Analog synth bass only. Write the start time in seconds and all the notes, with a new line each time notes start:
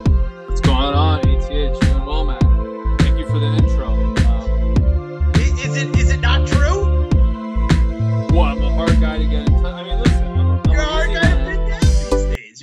0.06 F1
0.50 F1
0.64 F1
0.94 F2
1.23 F1
1.53 F1
1.82 F1
2.12 F1
2.41 A1
2.85 A1
3.00 A1
3.29 A2
3.59 A1
3.88 A1
4.17 A1
4.47 A1
4.76 D2
5.20 D2
5.35 D2
5.64 D3
5.94 D2
6.23 D2
6.52 D2
6.82 D2
7.11 A1
7.56 A1
7.70 A1
8.00 A2
8.29 A1
8.58 A1
8.88 A1
9.17 A1
9.47 F1
9.91 F1
10.06 F1
10.35 F2
10.65 E1
10.94 E1
11.23 E1
11.53 E1
11.82 G1
12.12 G1